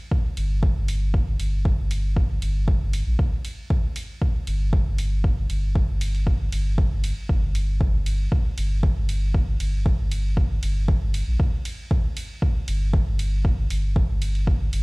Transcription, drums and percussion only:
0.11 kick
0.37 open hi-hat, ride
0.63 kick
0.88 open hi-hat, ride
1.14 kick
1.40 open hi-hat, ride
1.65 kick
1.91 open hi-hat, ride
2.17 kick
2.42 open hi-hat, ride
2.68 kick
2.93 open hi-hat, ride
3.19 kick
3.45 open hi-hat, ride
3.70 kick
3.96 open hi-hat, ride
4.22 kick
4.47 open hi-hat, ride
4.73 kick
4.98 open hi-hat, ride
5.24 kick
5.50 open hi-hat, ride
5.75 kick
6.01 open hi-hat, ride
6.15 open hi-hat
6.27 kick
6.52 open hi-hat, ride
6.78 kick
7.04 open hi-hat, ride
7.29 kick
7.55 open hi-hat, ride
7.81 kick
8.06 open hi-hat, ride
8.32 kick
8.58 open hi-hat, ride
8.83 kick
9.09 open hi-hat, ride
9.34 kick
9.60 open hi-hat, ride
9.86 kick
10.11 open hi-hat, ride
10.37 kick
10.63 open hi-hat, ride
10.88 kick
11.14 open hi-hat, ride
11.40 kick
11.65 open hi-hat, ride
11.91 kick
12.17 open hi-hat, ride
12.42 kick
12.68 open hi-hat, ride
12.93 kick
13.19 open hi-hat, ride
13.45 kick
13.70 open hi-hat, ride
13.96 kick
14.22 open hi-hat, ride
14.35 open hi-hat
14.47 kick
14.73 open hi-hat, ride

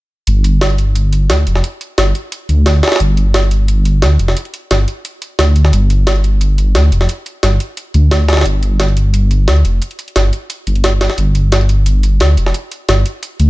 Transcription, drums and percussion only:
0.27 closed hi-hat
0.44 closed hi-hat
0.61 snare, closed hi-hat
0.70 closed hi-hat
0.78 closed hi-hat
0.95 closed hi-hat
1.13 closed hi-hat
1.30 snare, closed hi-hat
1.47 closed hi-hat
1.55 snare
1.64 closed hi-hat
1.81 closed hi-hat
1.98 snare, closed hi-hat
2.15 closed hi-hat
2.32 closed hi-hat
2.49 closed hi-hat
2.66 snare, closed hi-hat, open hi-hat
2.83 snare, closed hi-hat
2.88 snare, closed hi-hat
2.92 snare, closed hi-hat
2.96 snare, closed hi-hat
3.00 closed hi-hat
3.17 closed hi-hat
3.34 snare, closed hi-hat
3.43 closed hi-hat
3.51 closed hi-hat
3.68 closed hi-hat
3.85 closed hi-hat
4.02 snare, closed hi-hat
4.19 closed hi-hat
4.28 snare
4.37 closed hi-hat
4.45 closed hi-hat
4.54 closed hi-hat
4.71 snare, closed hi-hat
4.88 closed hi-hat
5.05 closed hi-hat
5.22 closed hi-hat
5.39 snare, closed hi-hat, open hi-hat
5.56 closed hi-hat
5.65 snare, closed hi-hat
5.73 closed hi-hat
5.90 closed hi-hat
6.07 snare, closed hi-hat
6.16 closed hi-hat
6.24 closed hi-hat
6.41 closed hi-hat
6.58 closed hi-hat
6.75 snare, closed hi-hat
6.92 closed hi-hat
7.01 snare
7.09 closed hi-hat
7.26 closed hi-hat
7.43 snare, closed hi-hat
7.60 closed hi-hat
7.77 closed hi-hat
7.94 closed hi-hat
8.11 snare, closed hi-hat, open hi-hat
8.29 snare, closed hi-hat
8.33 snare, closed hi-hat
8.37 snare, closed hi-hat
8.41 snare, closed hi-hat
8.46 closed hi-hat
8.63 closed hi-hat
8.80 snare, closed hi-hat
8.88 closed hi-hat
8.97 closed hi-hat
9.14 closed hi-hat
9.31 closed hi-hat
9.48 snare, closed hi-hat
9.56 closed hi-hat
9.65 closed hi-hat
9.82 closed hi-hat
9.91 closed hi-hat
9.99 closed hi-hat
10.08 closed hi-hat
10.16 snare, closed hi-hat
10.33 closed hi-hat
10.50 closed hi-hat
10.67 closed hi-hat
10.76 closed hi-hat
10.84 snare, closed hi-hat
11.01 snare, closed hi-hat
11.10 snare
11.18 closed hi-hat
11.35 closed hi-hat
11.52 snare, closed hi-hat
11.61 closed hi-hat
11.69 closed hi-hat
11.86 closed hi-hat
12.03 closed hi-hat
12.20 snare, closed hi-hat
12.37 closed hi-hat
12.46 snare
12.54 closed hi-hat
12.72 closed hi-hat
12.89 snare, closed hi-hat
13.06 closed hi-hat
13.23 closed hi-hat
13.40 closed hi-hat

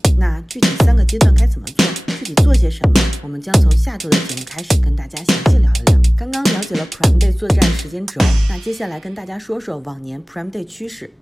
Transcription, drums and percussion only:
0.05 kick, closed hi-hat
0.51 closed hi-hat
0.63 snare, closed hi-hat
0.80 kick, closed hi-hat
1.09 closed hi-hat
1.21 kick, closed hi-hat
1.38 closed hi-hat
1.67 closed hi-hat
1.79 snare, closed hi-hat
1.96 closed hi-hat
2.08 snare
2.25 closed hi-hat
2.37 kick, closed hi-hat
2.54 closed hi-hat
2.84 kick
2.96 snare, closed hi-hat
3.13 closed hi-hat
3.54 kick, closed hi-hat
3.71 closed hi-hat
4.00 closed hi-hat
4.12 snare, closed hi-hat
4.29 closed hi-hat
4.32 closed hi-hat
4.37 closed hi-hat
4.41 closed hi-hat
4.47 closed hi-hat
4.51 closed hi-hat
4.58 closed hi-hat
4.70 kick, closed hi-hat
5.17 closed hi-hat
5.29 snare, closed hi-hat
5.46 kick
5.75 closed hi-hat
5.87 kick, closed hi-hat
6.04 closed hi-hat
6.34 closed hi-hat
6.45 snare, closed hi-hat
6.63 closed hi-hat
6.75 snare
6.92 closed hi-hat
7.04 kick, closed hi-hat
7.21 closed hi-hat
7.50 kick, closed hi-hat
7.62 snare, closed hi-hat
7.79 closed hi-hat
8.08 closed hi-hat
8.20 kick, snare, crash

